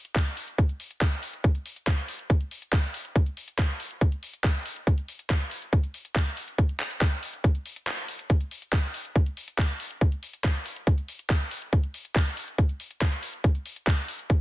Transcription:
0.05 closed hi-hat
0.16 kick, clap, closed hi-hat
0.26 closed hi-hat
0.37 open hi-hat
0.48 closed hi-hat
0.58 kick, closed hi-hat
0.69 closed hi-hat
0.80 open hi-hat
0.91 closed hi-hat
1.01 kick, clap, closed hi-hat
1.12 closed hi-hat
1.23 open hi-hat
1.33 closed hi-hat
1.44 kick, closed hi-hat
1.55 closed hi-hat
1.66 open hi-hat
1.76 closed hi-hat
1.87 kick, clap, closed hi-hat
1.98 closed hi-hat
2.08 open hi-hat
2.19 closed hi-hat
2.30 kick, closed hi-hat
2.41 closed hi-hat
2.51 open hi-hat
2.62 closed hi-hat
2.73 kick, clap, closed hi-hat
2.83 closed hi-hat
2.94 open hi-hat
3.05 closed hi-hat
3.16 kick, closed hi-hat
3.26 closed hi-hat
3.37 open hi-hat
3.48 closed hi-hat
3.58 kick, clap, closed hi-hat
3.69 closed hi-hat
3.80 open hi-hat
3.91 closed hi-hat
4.01 kick, closed hi-hat
4.12 closed hi-hat
4.23 open hi-hat
4.33 closed hi-hat
4.44 kick, clap, closed hi-hat
4.55 closed hi-hat
4.66 open hi-hat
4.76 closed hi-hat
4.87 kick, closed hi-hat
4.98 closed hi-hat
5.08 open hi-hat
5.19 closed hi-hat
5.30 kick, clap, closed hi-hat
5.41 closed hi-hat
5.51 open hi-hat
5.62 closed hi-hat
5.73 kick, closed hi-hat
5.83 closed hi-hat
5.94 open hi-hat
6.05 closed hi-hat
6.16 kick, clap, closed hi-hat
6.26 closed hi-hat
6.37 open hi-hat
6.48 closed hi-hat
6.58 kick, closed hi-hat
6.69 closed hi-hat
6.80 clap, open hi-hat
6.91 closed hi-hat
7.01 kick, clap, closed hi-hat
7.12 closed hi-hat
7.23 open hi-hat
7.33 closed hi-hat
7.44 kick, closed hi-hat
7.55 closed hi-hat
7.66 open hi-hat
7.76 closed hi-hat
7.87 clap, closed hi-hat
7.98 closed hi-hat
8.08 open hi-hat
8.19 closed hi-hat
8.30 kick, closed hi-hat
8.41 closed hi-hat
8.51 open hi-hat
8.62 closed hi-hat
8.73 kick, clap, closed hi-hat
8.83 closed hi-hat
8.94 open hi-hat
9.05 closed hi-hat
9.16 kick, closed hi-hat
9.26 closed hi-hat
9.37 open hi-hat
9.48 closed hi-hat
9.58 kick, clap, closed hi-hat
9.69 closed hi-hat
9.80 open hi-hat
9.91 closed hi-hat
10.01 kick, closed hi-hat
10.12 closed hi-hat
10.23 open hi-hat
10.33 closed hi-hat
10.44 kick, clap, closed hi-hat
10.55 closed hi-hat
10.66 open hi-hat
10.76 closed hi-hat
10.87 kick, closed hi-hat
10.98 closed hi-hat
11.08 open hi-hat
11.19 closed hi-hat
11.30 kick, clap, closed hi-hat
11.41 closed hi-hat
11.51 open hi-hat
11.62 closed hi-hat
11.73 kick, closed hi-hat
11.83 closed hi-hat
11.94 open hi-hat
12.05 closed hi-hat
12.16 kick, clap, closed hi-hat
12.26 closed hi-hat
12.37 open hi-hat
12.48 closed hi-hat
12.58 kick, closed hi-hat
12.69 closed hi-hat
12.80 open hi-hat
12.91 closed hi-hat
13.01 kick, clap, closed hi-hat
13.12 closed hi-hat
13.23 open hi-hat
13.33 closed hi-hat
13.44 kick, closed hi-hat
13.55 closed hi-hat
13.66 open hi-hat
13.76 closed hi-hat
13.87 kick, clap, closed hi-hat
13.98 closed hi-hat
14.08 open hi-hat
14.19 closed hi-hat
14.30 kick, closed hi-hat

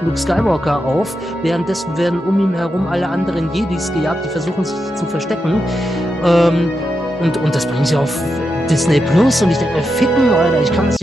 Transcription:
Already playing: G#4 C#5 F#5
0.05 C#2 A#2 C#3 G3 C#4 C#5 A#5
0.10 E5
0.30 A#3 G4
0.52 A#2 A#3 C#4 A#4
0.75 E4 G4
0.98 C#3 C#4 A4 C5
1.21 A#3 G4
1.42 G3 A4 A#4
1.66 A#3 G4
1.88 E3 C#4
2.11 E4 G4
2.32 D#3 C#4 C#5
2.56 A#3 E5
2.75 C#2 C#3 E3 G#3 C#4 G#4 C#5 E5 G#5
3.00 G#3 G#4
3.25 B2 C#4
3.50 E4 G#4
3.72 C#3 F#3 C#4 F#4 A4 D#5 F#5
3.98 G#3 G#4
4.19 E3
4.23 A4
4.40 E3 G#3 E4 G#4 E5
4.60 G#3 G#4 C#5 E5 G#5
4.64 C#4
4.86 E4 G#4
5.06 C#4 C#5
5.25 E3 G#3 E4 E5
5.31 E5
5.48 B1 D#3 F#3 B3 F#4 B4 D#5 F#5
5.53 B1
5.71 B3 B4
5.93 D#4
6.13 D#3 D#4 F#4 D#5
6.17 B4
6.34 B2 D#4 C#5 D#5 B5
6.57 B3 B4
6.78 C#3 F#3 C#4 C#5
6.82 C#5
7.00 B3 B4
7.20 B2 D#3 B3 D#4 B4 D#5 F#5 A5
7.25 D#4
7.45 F#4
7.49 B4
7.70 D#4 D#5 G#5
7.93 B3 B4
8.15 E1 E2 E3 B3 E4 G#4 B4 C#5 E5 G#5
8.40 B4
8.57 E3 A3 B3
8.80 B4
8.99 G#3 B4 C#5 A5
9.21 B4
9.40 G#3 G#4 C#5 D#5 G#5
9.66 B4
9.83 D#3 G#3 B3 G#4 B4 E5 F#5 B5
10.06 B4
10.25 D3 F#4 E5
10.49 B4
10.68 E1 E2 G#3 B3 G#4 B4 E5 G#5 B5
10.92 B4

